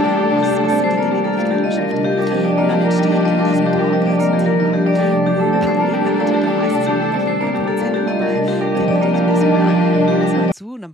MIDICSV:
0, 0, Header, 1, 6, 480
1, 0, Start_track
1, 0, Key_signature, -2, "major"
1, 0, Tempo, 535714
1, 35, Time_signature, 3, 2, 24, 8
1, 9425, End_track
2, 0, Start_track
2, 0, Title_t, "Vibraphone"
2, 0, Program_c, 0, 11
2, 36, Note_on_c, 0, 74, 88
2, 153, Note_on_c, 0, 69, 73
2, 191, Note_off_c, 0, 74, 0
2, 272, Note_on_c, 0, 74, 73
2, 310, Note_off_c, 0, 69, 0
2, 383, Note_on_c, 0, 67, 89
2, 430, Note_off_c, 0, 74, 0
2, 506, Note_on_c, 0, 69, 75
2, 547, Note_off_c, 0, 67, 0
2, 627, Note_on_c, 0, 74, 75
2, 668, Note_off_c, 0, 69, 0
2, 752, Note_on_c, 0, 72, 93
2, 788, Note_off_c, 0, 74, 0
2, 876, Note_on_c, 0, 74, 72
2, 910, Note_off_c, 0, 72, 0
2, 995, Note_on_c, 0, 67, 68
2, 1031, Note_off_c, 0, 74, 0
2, 1115, Note_on_c, 0, 69, 89
2, 1151, Note_off_c, 0, 67, 0
2, 1234, Note_on_c, 0, 74, 73
2, 1271, Note_off_c, 0, 69, 0
2, 1350, Note_on_c, 0, 67, 81
2, 1391, Note_off_c, 0, 74, 0
2, 1467, Note_on_c, 0, 75, 84
2, 1509, Note_off_c, 0, 67, 0
2, 1590, Note_on_c, 0, 70, 72
2, 1628, Note_off_c, 0, 75, 0
2, 1708, Note_on_c, 0, 75, 66
2, 1749, Note_off_c, 0, 70, 0
2, 1831, Note_on_c, 0, 67, 89
2, 1868, Note_off_c, 0, 75, 0
2, 1948, Note_on_c, 0, 70, 66
2, 1989, Note_off_c, 0, 67, 0
2, 2067, Note_on_c, 0, 75, 71
2, 2109, Note_off_c, 0, 70, 0
2, 2192, Note_on_c, 0, 74, 90
2, 2228, Note_off_c, 0, 75, 0
2, 2309, Note_on_c, 0, 75, 72
2, 2350, Note_off_c, 0, 74, 0
2, 2428, Note_on_c, 0, 67, 68
2, 2469, Note_off_c, 0, 75, 0
2, 2554, Note_on_c, 0, 70, 85
2, 2588, Note_off_c, 0, 67, 0
2, 2682, Note_on_c, 0, 75, 73
2, 2711, Note_off_c, 0, 70, 0
2, 2797, Note_on_c, 0, 67, 73
2, 2833, Note_off_c, 0, 75, 0
2, 2915, Note_on_c, 0, 75, 86
2, 2952, Note_off_c, 0, 67, 0
2, 3044, Note_on_c, 0, 70, 66
2, 3071, Note_off_c, 0, 75, 0
2, 3160, Note_on_c, 0, 75, 70
2, 3194, Note_off_c, 0, 70, 0
2, 3284, Note_on_c, 0, 67, 86
2, 3313, Note_off_c, 0, 75, 0
2, 3395, Note_on_c, 0, 70, 68
2, 3434, Note_off_c, 0, 67, 0
2, 3523, Note_on_c, 0, 75, 72
2, 3551, Note_off_c, 0, 70, 0
2, 3645, Note_on_c, 0, 74, 88
2, 3674, Note_off_c, 0, 75, 0
2, 3761, Note_on_c, 0, 75, 70
2, 3794, Note_off_c, 0, 74, 0
2, 3878, Note_on_c, 0, 67, 70
2, 3913, Note_off_c, 0, 75, 0
2, 3997, Note_on_c, 0, 70, 89
2, 4032, Note_off_c, 0, 67, 0
2, 4121, Note_on_c, 0, 75, 73
2, 4152, Note_off_c, 0, 70, 0
2, 4243, Note_on_c, 0, 67, 76
2, 4273, Note_off_c, 0, 75, 0
2, 4359, Note_on_c, 0, 74, 85
2, 4394, Note_off_c, 0, 67, 0
2, 4470, Note_on_c, 0, 69, 68
2, 4512, Note_off_c, 0, 74, 0
2, 4590, Note_on_c, 0, 74, 72
2, 4629, Note_off_c, 0, 69, 0
2, 4716, Note_on_c, 0, 67, 84
2, 4749, Note_off_c, 0, 74, 0
2, 4842, Note_on_c, 0, 69, 67
2, 4871, Note_off_c, 0, 67, 0
2, 4956, Note_on_c, 0, 74, 71
2, 4993, Note_off_c, 0, 69, 0
2, 5078, Note_on_c, 0, 72, 89
2, 5111, Note_off_c, 0, 74, 0
2, 5207, Note_on_c, 0, 74, 69
2, 5232, Note_off_c, 0, 72, 0
2, 5319, Note_on_c, 0, 67, 69
2, 5355, Note_off_c, 0, 74, 0
2, 5436, Note_on_c, 0, 69, 84
2, 5472, Note_off_c, 0, 67, 0
2, 5555, Note_on_c, 0, 74, 75
2, 5591, Note_off_c, 0, 69, 0
2, 5679, Note_on_c, 0, 67, 75
2, 5711, Note_off_c, 0, 74, 0
2, 5802, Note_on_c, 0, 74, 85
2, 5832, Note_off_c, 0, 67, 0
2, 5913, Note_on_c, 0, 69, 67
2, 5953, Note_off_c, 0, 74, 0
2, 6039, Note_on_c, 0, 74, 66
2, 6070, Note_off_c, 0, 69, 0
2, 6151, Note_on_c, 0, 67, 83
2, 6192, Note_off_c, 0, 74, 0
2, 6274, Note_on_c, 0, 69, 68
2, 6310, Note_off_c, 0, 67, 0
2, 6394, Note_on_c, 0, 74, 75
2, 6431, Note_off_c, 0, 69, 0
2, 6518, Note_on_c, 0, 72, 91
2, 6550, Note_off_c, 0, 74, 0
2, 6638, Note_on_c, 0, 74, 75
2, 6672, Note_off_c, 0, 72, 0
2, 6762, Note_on_c, 0, 67, 66
2, 6792, Note_off_c, 0, 74, 0
2, 6878, Note_on_c, 0, 69, 89
2, 6913, Note_off_c, 0, 67, 0
2, 6992, Note_on_c, 0, 74, 70
2, 7032, Note_off_c, 0, 69, 0
2, 7115, Note_on_c, 0, 67, 80
2, 7150, Note_off_c, 0, 74, 0
2, 7236, Note_on_c, 0, 75, 88
2, 7271, Note_off_c, 0, 67, 0
2, 7361, Note_on_c, 0, 70, 65
2, 7391, Note_off_c, 0, 75, 0
2, 7486, Note_on_c, 0, 75, 69
2, 7513, Note_off_c, 0, 70, 0
2, 7596, Note_on_c, 0, 67, 88
2, 7635, Note_off_c, 0, 75, 0
2, 7719, Note_on_c, 0, 70, 68
2, 7751, Note_off_c, 0, 67, 0
2, 7840, Note_on_c, 0, 75, 73
2, 7872, Note_off_c, 0, 70, 0
2, 7957, Note_on_c, 0, 74, 91
2, 7993, Note_off_c, 0, 75, 0
2, 8077, Note_on_c, 0, 75, 70
2, 8112, Note_off_c, 0, 74, 0
2, 8193, Note_on_c, 0, 67, 70
2, 8232, Note_off_c, 0, 75, 0
2, 8315, Note_on_c, 0, 70, 82
2, 8350, Note_off_c, 0, 67, 0
2, 8430, Note_on_c, 0, 75, 73
2, 8471, Note_off_c, 0, 70, 0
2, 8556, Note_on_c, 0, 67, 79
2, 8589, Note_off_c, 0, 75, 0
2, 8676, Note_on_c, 0, 75, 88
2, 8711, Note_off_c, 0, 67, 0
2, 8792, Note_on_c, 0, 70, 69
2, 8831, Note_off_c, 0, 75, 0
2, 8908, Note_on_c, 0, 75, 73
2, 8950, Note_off_c, 0, 70, 0
2, 9030, Note_on_c, 0, 67, 86
2, 9069, Note_off_c, 0, 75, 0
2, 9148, Note_on_c, 0, 70, 72
2, 9189, Note_off_c, 0, 67, 0
2, 9272, Note_on_c, 0, 75, 69
2, 9308, Note_off_c, 0, 70, 0
2, 9392, Note_on_c, 0, 74, 89
2, 9425, Note_off_c, 0, 74, 0
2, 9425, Note_off_c, 0, 75, 0
2, 9425, End_track
3, 0, Start_track
3, 0, Title_t, "Clean electric guitar"
3, 0, Program_c, 1, 27
3, 34, Note_on_c, 1, 67, 78
3, 147, Note_off_c, 1, 67, 0
3, 157, Note_on_c, 1, 67, 88
3, 277, Note_on_c, 1, 62, 76
3, 312, Note_off_c, 1, 67, 0
3, 397, Note_on_c, 1, 67, 72
3, 432, Note_off_c, 1, 62, 0
3, 513, Note_off_c, 1, 67, 0
3, 517, Note_on_c, 1, 69, 89
3, 638, Note_on_c, 1, 60, 77
3, 672, Note_off_c, 1, 69, 0
3, 759, Note_on_c, 1, 69, 75
3, 792, Note_off_c, 1, 60, 0
3, 875, Note_off_c, 1, 69, 0
3, 879, Note_on_c, 1, 70, 87
3, 997, Note_off_c, 1, 70, 0
3, 1000, Note_on_c, 1, 67, 72
3, 1118, Note_off_c, 1, 67, 0
3, 1121, Note_on_c, 1, 70, 73
3, 1243, Note_on_c, 1, 65, 96
3, 1273, Note_off_c, 1, 70, 0
3, 1356, Note_off_c, 1, 65, 0
3, 1360, Note_on_c, 1, 62, 72
3, 1477, Note_off_c, 1, 62, 0
3, 1481, Note_on_c, 1, 65, 74
3, 1590, Note_off_c, 1, 65, 0
3, 1600, Note_on_c, 1, 65, 86
3, 1715, Note_off_c, 1, 65, 0
3, 1719, Note_on_c, 1, 62, 77
3, 1834, Note_off_c, 1, 62, 0
3, 1837, Note_on_c, 1, 65, 70
3, 1962, Note_on_c, 1, 67, 86
3, 1992, Note_off_c, 1, 65, 0
3, 2077, Note_on_c, 1, 60, 75
3, 2113, Note_off_c, 1, 67, 0
3, 2195, Note_on_c, 1, 67, 71
3, 2232, Note_off_c, 1, 60, 0
3, 2311, Note_off_c, 1, 67, 0
3, 2314, Note_on_c, 1, 70, 86
3, 2435, Note_on_c, 1, 65, 77
3, 2471, Note_off_c, 1, 70, 0
3, 2553, Note_on_c, 1, 70, 72
3, 2591, Note_off_c, 1, 65, 0
3, 2676, Note_on_c, 1, 63, 88
3, 2710, Note_off_c, 1, 70, 0
3, 2793, Note_off_c, 1, 63, 0
3, 2796, Note_on_c, 1, 62, 68
3, 2914, Note_off_c, 1, 62, 0
3, 2918, Note_on_c, 1, 65, 70
3, 3024, Note_off_c, 1, 65, 0
3, 3034, Note_on_c, 1, 65, 86
3, 3154, Note_off_c, 1, 65, 0
3, 3158, Note_on_c, 1, 62, 72
3, 3272, Note_off_c, 1, 62, 0
3, 3275, Note_on_c, 1, 65, 69
3, 3396, Note_on_c, 1, 67, 90
3, 3431, Note_off_c, 1, 65, 0
3, 3516, Note_on_c, 1, 60, 73
3, 3551, Note_off_c, 1, 67, 0
3, 3638, Note_on_c, 1, 67, 73
3, 3671, Note_off_c, 1, 60, 0
3, 3751, Note_off_c, 1, 67, 0
3, 3754, Note_on_c, 1, 70, 83
3, 3874, Note_on_c, 1, 65, 70
3, 3911, Note_off_c, 1, 70, 0
3, 3995, Note_on_c, 1, 70, 70
3, 4031, Note_off_c, 1, 65, 0
3, 4118, Note_on_c, 1, 63, 90
3, 4151, Note_off_c, 1, 70, 0
3, 4236, Note_off_c, 1, 63, 0
3, 4240, Note_on_c, 1, 62, 69
3, 4355, Note_on_c, 1, 67, 68
3, 4393, Note_off_c, 1, 62, 0
3, 4463, Note_off_c, 1, 67, 0
3, 4474, Note_on_c, 1, 67, 89
3, 4597, Note_on_c, 1, 62, 77
3, 4631, Note_off_c, 1, 67, 0
3, 4718, Note_on_c, 1, 67, 67
3, 4752, Note_off_c, 1, 62, 0
3, 4830, Note_off_c, 1, 67, 0
3, 4833, Note_on_c, 1, 69, 89
3, 4955, Note_on_c, 1, 60, 71
3, 4990, Note_off_c, 1, 69, 0
3, 5076, Note_on_c, 1, 69, 69
3, 5111, Note_off_c, 1, 60, 0
3, 5192, Note_off_c, 1, 69, 0
3, 5195, Note_on_c, 1, 70, 82
3, 5313, Note_off_c, 1, 70, 0
3, 5317, Note_on_c, 1, 67, 75
3, 5433, Note_off_c, 1, 67, 0
3, 5436, Note_on_c, 1, 70, 68
3, 5556, Note_on_c, 1, 65, 86
3, 5591, Note_off_c, 1, 70, 0
3, 5675, Note_off_c, 1, 65, 0
3, 5679, Note_on_c, 1, 62, 65
3, 5801, Note_on_c, 1, 67, 73
3, 5832, Note_off_c, 1, 62, 0
3, 5909, Note_off_c, 1, 67, 0
3, 5920, Note_on_c, 1, 67, 86
3, 6037, Note_on_c, 1, 62, 75
3, 6073, Note_off_c, 1, 67, 0
3, 6161, Note_on_c, 1, 67, 66
3, 6192, Note_off_c, 1, 62, 0
3, 6275, Note_off_c, 1, 67, 0
3, 6278, Note_on_c, 1, 69, 84
3, 6400, Note_on_c, 1, 60, 74
3, 6432, Note_off_c, 1, 69, 0
3, 6517, Note_on_c, 1, 69, 71
3, 6553, Note_off_c, 1, 60, 0
3, 6632, Note_off_c, 1, 69, 0
3, 6636, Note_on_c, 1, 70, 85
3, 6747, Note_off_c, 1, 70, 0
3, 6750, Note_on_c, 1, 67, 70
3, 6869, Note_off_c, 1, 67, 0
3, 6872, Note_on_c, 1, 70, 71
3, 6993, Note_on_c, 1, 65, 86
3, 7030, Note_off_c, 1, 70, 0
3, 7109, Note_off_c, 1, 65, 0
3, 7112, Note_on_c, 1, 62, 64
3, 7228, Note_off_c, 1, 62, 0
3, 7231, Note_on_c, 1, 65, 72
3, 7342, Note_off_c, 1, 65, 0
3, 7352, Note_on_c, 1, 65, 82
3, 7471, Note_off_c, 1, 65, 0
3, 7475, Note_on_c, 1, 62, 72
3, 7592, Note_off_c, 1, 62, 0
3, 7595, Note_on_c, 1, 65, 70
3, 7713, Note_on_c, 1, 67, 90
3, 7751, Note_off_c, 1, 65, 0
3, 7835, Note_on_c, 1, 60, 72
3, 7870, Note_off_c, 1, 67, 0
3, 7955, Note_on_c, 1, 67, 72
3, 7991, Note_off_c, 1, 60, 0
3, 8073, Note_off_c, 1, 67, 0
3, 8076, Note_on_c, 1, 70, 88
3, 8194, Note_on_c, 1, 65, 71
3, 8231, Note_off_c, 1, 70, 0
3, 8313, Note_on_c, 1, 70, 72
3, 8351, Note_off_c, 1, 65, 0
3, 8432, Note_on_c, 1, 63, 88
3, 8470, Note_off_c, 1, 70, 0
3, 8549, Note_off_c, 1, 63, 0
3, 8553, Note_on_c, 1, 62, 68
3, 8669, Note_off_c, 1, 62, 0
3, 8672, Note_on_c, 1, 65, 74
3, 8780, Note_off_c, 1, 65, 0
3, 8791, Note_on_c, 1, 65, 86
3, 8907, Note_off_c, 1, 65, 0
3, 8911, Note_on_c, 1, 62, 74
3, 9030, Note_off_c, 1, 62, 0
3, 9033, Note_on_c, 1, 65, 69
3, 9153, Note_on_c, 1, 67, 88
3, 9190, Note_off_c, 1, 65, 0
3, 9278, Note_on_c, 1, 60, 78
3, 9310, Note_off_c, 1, 67, 0
3, 9395, Note_on_c, 1, 67, 76
3, 9425, Note_off_c, 1, 60, 0
3, 9425, Note_off_c, 1, 67, 0
3, 9425, End_track
4, 0, Start_track
4, 0, Title_t, "Violin section"
4, 0, Program_c, 2, 48
4, 0, Note_on_c, 2, 62, 81
4, 0, Note_on_c, 2, 69, 80
4, 1322, Note_off_c, 2, 62, 0
4, 1322, Note_off_c, 2, 69, 0
4, 1474, Note_on_c, 2, 67, 73
4, 1476, Note_on_c, 2, 62, 75
4, 4199, Note_off_c, 2, 62, 0
4, 4199, Note_off_c, 2, 67, 0
4, 4355, Note_on_c, 2, 62, 79
4, 4357, Note_on_c, 2, 69, 73
4, 7079, Note_off_c, 2, 62, 0
4, 7080, Note_off_c, 2, 69, 0
4, 7237, Note_on_c, 2, 67, 76
4, 7240, Note_on_c, 2, 62, 75
4, 9425, Note_off_c, 2, 62, 0
4, 9425, Note_off_c, 2, 67, 0
4, 9425, End_track
5, 0, Start_track
5, 0, Title_t, "Alto flute"
5, 0, Program_c, 3, 73
5, 97, Note_on_c, 3, 62, 76
5, 274, Note_off_c, 3, 62, 0
5, 349, Note_on_c, 3, 62, 83
5, 526, Note_off_c, 3, 62, 0
5, 600, Note_on_c, 3, 62, 66
5, 776, Note_off_c, 3, 62, 0
5, 848, Note_on_c, 3, 62, 55
5, 1026, Note_off_c, 3, 62, 0
5, 1105, Note_on_c, 3, 62, 42
5, 1280, Note_off_c, 3, 62, 0
5, 1473, Note_on_c, 3, 62, 41
5, 1650, Note_off_c, 3, 62, 0
5, 1729, Note_on_c, 3, 62, 57
5, 1904, Note_off_c, 3, 62, 0
5, 1978, Note_on_c, 3, 62, 66
5, 2153, Note_off_c, 3, 62, 0
5, 2229, Note_on_c, 3, 62, 76
5, 2404, Note_off_c, 3, 62, 0
5, 2482, Note_on_c, 3, 62, 80
5, 2657, Note_off_c, 3, 62, 0
5, 2730, Note_on_c, 3, 62, 90
5, 2905, Note_off_c, 3, 62, 0
5, 2982, Note_on_c, 3, 62, 78
5, 3157, Note_off_c, 3, 62, 0
5, 3230, Note_on_c, 3, 62, 79
5, 3406, Note_off_c, 3, 62, 0
5, 3483, Note_on_c, 3, 62, 64
5, 3658, Note_off_c, 3, 62, 0
5, 3738, Note_on_c, 3, 62, 58
5, 3912, Note_off_c, 3, 62, 0
5, 3985, Note_on_c, 3, 62, 42
5, 4160, Note_off_c, 3, 62, 0
5, 4356, Note_on_c, 3, 62, 41
5, 4531, Note_off_c, 3, 62, 0
5, 4603, Note_on_c, 3, 62, 55
5, 4780, Note_off_c, 3, 62, 0
5, 4861, Note_on_c, 3, 62, 67
5, 5035, Note_off_c, 3, 62, 0
5, 5114, Note_on_c, 3, 62, 77
5, 5287, Note_off_c, 3, 62, 0
5, 5368, Note_on_c, 3, 62, 80
5, 5540, Note_off_c, 3, 62, 0
5, 5613, Note_on_c, 3, 62, 90
5, 5787, Note_off_c, 3, 62, 0
5, 5862, Note_on_c, 3, 62, 78
5, 6037, Note_off_c, 3, 62, 0
5, 6110, Note_on_c, 3, 62, 75
5, 6286, Note_off_c, 3, 62, 0
5, 6361, Note_on_c, 3, 62, 66
5, 6537, Note_off_c, 3, 62, 0
5, 6621, Note_on_c, 3, 62, 54
5, 6794, Note_off_c, 3, 62, 0
5, 6871, Note_on_c, 3, 62, 40
5, 7044, Note_off_c, 3, 62, 0
5, 7240, Note_on_c, 3, 62, 41
5, 7414, Note_off_c, 3, 62, 0
5, 7490, Note_on_c, 3, 62, 55
5, 7664, Note_off_c, 3, 62, 0
5, 7739, Note_on_c, 3, 62, 66
5, 7914, Note_off_c, 3, 62, 0
5, 7983, Note_on_c, 3, 62, 81
5, 8160, Note_off_c, 3, 62, 0
5, 8235, Note_on_c, 3, 62, 76
5, 8412, Note_off_c, 3, 62, 0
5, 8485, Note_on_c, 3, 62, 90
5, 8662, Note_off_c, 3, 62, 0
5, 8737, Note_on_c, 3, 62, 79
5, 8914, Note_off_c, 3, 62, 0
5, 8992, Note_on_c, 3, 62, 81
5, 9167, Note_off_c, 3, 62, 0
5, 9244, Note_on_c, 3, 62, 63
5, 9419, Note_off_c, 3, 62, 0
5, 9425, End_track
6, 0, Start_track
6, 0, Title_t, "Marimba"
6, 0, Program_c, 4, 12
6, 158, Note_on_c, 4, 57, 68
6, 281, Note_on_c, 4, 48, 71
6, 312, Note_off_c, 4, 57, 0
6, 433, Note_off_c, 4, 48, 0
6, 515, Note_on_c, 4, 57, 71
6, 639, Note_on_c, 4, 55, 70
6, 671, Note_off_c, 4, 57, 0
6, 792, Note_off_c, 4, 55, 0
6, 875, Note_on_c, 4, 58, 71
6, 998, Note_on_c, 4, 55, 69
6, 1031, Note_off_c, 4, 58, 0
6, 1152, Note_off_c, 4, 55, 0
6, 1239, Note_on_c, 4, 57, 79
6, 1356, Note_on_c, 4, 55, 68
6, 1392, Note_off_c, 4, 57, 0
6, 1511, Note_off_c, 4, 55, 0
6, 1599, Note_on_c, 4, 55, 66
6, 1721, Note_on_c, 4, 48, 75
6, 1752, Note_off_c, 4, 55, 0
6, 1873, Note_off_c, 4, 48, 0
6, 1958, Note_on_c, 4, 55, 72
6, 2076, Note_on_c, 4, 53, 68
6, 2112, Note_off_c, 4, 55, 0
6, 2231, Note_off_c, 4, 53, 0
6, 2314, Note_on_c, 4, 58, 73
6, 2437, Note_on_c, 4, 53, 68
6, 2471, Note_off_c, 4, 58, 0
6, 2592, Note_off_c, 4, 53, 0
6, 2676, Note_on_c, 4, 55, 72
6, 2794, Note_on_c, 4, 53, 68
6, 2831, Note_off_c, 4, 55, 0
6, 2951, Note_off_c, 4, 53, 0
6, 3035, Note_on_c, 4, 55, 66
6, 3156, Note_on_c, 4, 48, 73
6, 3191, Note_off_c, 4, 55, 0
6, 3311, Note_off_c, 4, 48, 0
6, 3407, Note_on_c, 4, 55, 71
6, 3520, Note_on_c, 4, 53, 68
6, 3555, Note_off_c, 4, 55, 0
6, 3673, Note_off_c, 4, 53, 0
6, 3762, Note_on_c, 4, 58, 73
6, 3880, Note_on_c, 4, 53, 63
6, 3913, Note_off_c, 4, 58, 0
6, 4033, Note_off_c, 4, 53, 0
6, 4121, Note_on_c, 4, 55, 71
6, 4247, Note_on_c, 4, 53, 69
6, 4273, Note_off_c, 4, 55, 0
6, 4395, Note_off_c, 4, 53, 0
6, 4481, Note_on_c, 4, 57, 67
6, 4610, Note_on_c, 4, 48, 71
6, 4633, Note_off_c, 4, 57, 0
6, 4756, Note_off_c, 4, 48, 0
6, 4848, Note_on_c, 4, 57, 68
6, 4967, Note_on_c, 4, 55, 69
6, 4995, Note_off_c, 4, 57, 0
6, 5115, Note_off_c, 4, 55, 0
6, 5204, Note_on_c, 4, 58, 68
6, 5323, Note_on_c, 4, 55, 62
6, 5354, Note_off_c, 4, 58, 0
6, 5474, Note_off_c, 4, 55, 0
6, 5561, Note_on_c, 4, 57, 73
6, 5682, Note_on_c, 4, 55, 68
6, 5713, Note_off_c, 4, 57, 0
6, 5833, Note_off_c, 4, 55, 0
6, 5923, Note_on_c, 4, 57, 68
6, 6045, Note_on_c, 4, 48, 69
6, 6074, Note_off_c, 4, 57, 0
6, 6195, Note_off_c, 4, 48, 0
6, 6284, Note_on_c, 4, 57, 66
6, 6403, Note_on_c, 4, 55, 72
6, 6434, Note_off_c, 4, 57, 0
6, 6554, Note_off_c, 4, 55, 0
6, 6643, Note_on_c, 4, 58, 68
6, 6764, Note_on_c, 4, 55, 67
6, 6794, Note_off_c, 4, 58, 0
6, 6914, Note_off_c, 4, 55, 0
6, 7003, Note_on_c, 4, 57, 71
6, 7124, Note_on_c, 4, 55, 68
6, 7154, Note_off_c, 4, 57, 0
6, 7274, Note_off_c, 4, 55, 0
6, 7365, Note_on_c, 4, 55, 72
6, 7482, Note_on_c, 4, 48, 73
6, 7514, Note_off_c, 4, 55, 0
6, 7633, Note_off_c, 4, 48, 0
6, 7723, Note_on_c, 4, 55, 72
6, 7841, Note_on_c, 4, 53, 69
6, 7874, Note_off_c, 4, 55, 0
6, 7993, Note_off_c, 4, 53, 0
6, 8081, Note_on_c, 4, 58, 71
6, 8199, Note_on_c, 4, 53, 71
6, 8233, Note_off_c, 4, 58, 0
6, 8352, Note_off_c, 4, 53, 0
6, 8437, Note_on_c, 4, 55, 72
6, 8558, Note_on_c, 4, 53, 70
6, 8592, Note_off_c, 4, 55, 0
6, 8712, Note_off_c, 4, 53, 0
6, 8795, Note_on_c, 4, 55, 66
6, 8915, Note_on_c, 4, 48, 72
6, 8951, Note_off_c, 4, 55, 0
6, 9071, Note_off_c, 4, 48, 0
6, 9154, Note_on_c, 4, 55, 70
6, 9275, Note_on_c, 4, 53, 72
6, 9311, Note_off_c, 4, 55, 0
6, 9425, Note_off_c, 4, 53, 0
6, 9425, End_track
0, 0, End_of_file